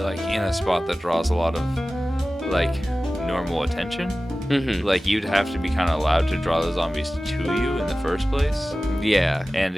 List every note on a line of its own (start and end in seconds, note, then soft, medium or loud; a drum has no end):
0.00 0.28 E2 medium
0.00 0.27 G3 soft
0.00 0.27 B3 soft
0.00 0.17 D4 medium
0.00 0.27 D4 soft
0.00 0.27 E4 soft
0.17 0.62 E4 medium
0.17 snare medium
0.17 ride medium
0.28 0.59 G2 medium
0.28 hi-hat pedal medium
0.49 kick soft
0.60 0.91 F2 medium
0.60 0.93 G4 medium
0.60 ride medium
0.92 1.23 E2 medium
0.92 hi-hat pedal medium
0.92 ride medium
1.12 1.53 A3 medium
1.12 1.54 C4 medium
1.12 1.54 E4 medium
1.12 1.54 F4 medium
1.12 ride soft
1.24 1.55 D2 medium
1.24 ride medium
1.55 1.87 C2 medium
1.55 1.75 C4 medium
1.55 hi-hat pedal soft
1.55 ride medium
1.76 1.92 A#3 medium
1.76 kick soft
1.76 ride soft
1.87 2.18 C#2 medium
1.87 2.11 B3 medium
1.87 ride medium
2.09 2.23 C4 medium
2.19 2.50 D#2 medium
2.19 2.40 C#4 medium
2.19 hi-hat pedal medium
2.19 ride medium
2.39 2.80 B3 medium
2.39 2.81 D4 medium
2.39 2.55 D#4 medium
2.39 2.81 E4 medium
2.39 2.81 G4 medium
2.39 ride soft
2.51 2.82 C2 medium
2.51 2.72 E4 medium
2.51 ride soft
2.72 2.88 G3 soft
2.83 3.13 B1 medium
2.83 3.06 B3 medium
2.83 hi-hat pedal soft
2.83 ride medium
3.02 3.43 B3 medium
3.02 3.44 D4 soft
3.02 3.19 D4 medium
3.02 3.44 E4 medium
3.02 3.44 G4 medium
3.02 snare soft
3.14 3.45 A1 medium
3.14 ride soft
3.18 3.36 E4 medium
3.38 3.52 D4 medium
3.46 3.64 B1 medium
3.46 hi-hat pedal soft
3.46 ride medium
3.50 3.68 B3 medium
3.66 4.39 A#3 medium
3.66 muted upright bass stroke soft
3.66 kick medium
3.66 ride medium
3.77 4.08 G1 medium
4.08 4.39 A#1 medium
4.08 hi-hat pedal medium
4.08 ride medium
4.29 4.70 A#3 medium
4.29 4.70 D4 medium
4.29 4.71 E4 medium
4.29 4.71 A4 medium
4.29 ride soft
4.40 4.71 C2 medium
4.40 ride medium
4.73 5.03 D2 medium
4.73 hi-hat pedal soft
4.73 ride medium
4.93 snare soft
4.93 ride soft
5.04 5.35 F2 medium
5.04 ride medium
5.24 5.65 A3 medium
5.24 5.65 C4 medium
5.24 5.40 D4 medium
5.24 5.65 E4 medium
5.24 5.66 G4 medium
5.35 5.66 E2 medium
5.35 5.93 C4 medium
5.35 hi-hat pedal medium
5.35 ride medium
5.55 kick soft
5.67 5.98 D2 medium
5.67 ride medium
5.87 kick medium
5.87 ride medium
5.92 6.20 D4 medium
5.99 6.30 C2 medium
5.99 hi-hat pedal medium
6.19 6.50 D#4 medium
6.19 kick soft
6.19 ride soft
6.31 6.61 F1 medium
6.31 ride medium
6.53 6.67 D#4 medium
6.62 6.93 A1 medium
6.62 7.17 D4 medium
6.62 hi-hat pedal medium
6.62 ride medium
6.82 ride soft
6.94 7.24 D2 medium
6.94 ride medium
7.14 7.46 D#4 medium
7.14 kick soft
7.25 7.56 C2 medium
7.25 hi-hat pedal medium
7.25 ride medium
7.45 7.86 C4 medium
7.45 7.87 D4 medium
7.45 7.87 F4 medium
7.45 7.76 F4 loud
7.45 7.87 G4 medium
7.45 ride soft
7.57 7.87 A#1 medium
7.57 ride medium
7.79 7.92 D4 medium
7.88 8.19 A1 medium
7.88 8.43 C4 medium
7.88 hi-hat pedal medium
7.88 ride medium
8.08 ride soft
8.19 8.51 G1 medium
8.19 ride medium
8.39 8.74 D4 medium
8.39 kick medium
8.39 ride medium
8.51 8.82 A#1 medium
8.51 hi-hat pedal medium
8.71 9.13 C4 medium
8.71 9.13 D#4 medium
8.71 9.04 D#4 medium
8.71 9.13 G4 medium
8.71 9.13 A4 medium
8.71 ride soft
8.83 9.02 A1 medium
8.83 ride medium
9.02 muted upright bass stroke soft
9.14 9.45 C2 medium
9.14 hi-hat pedal medium
9.14 ride medium
9.34 ride soft
9.46 9.65 D2 medium
9.46 ride medium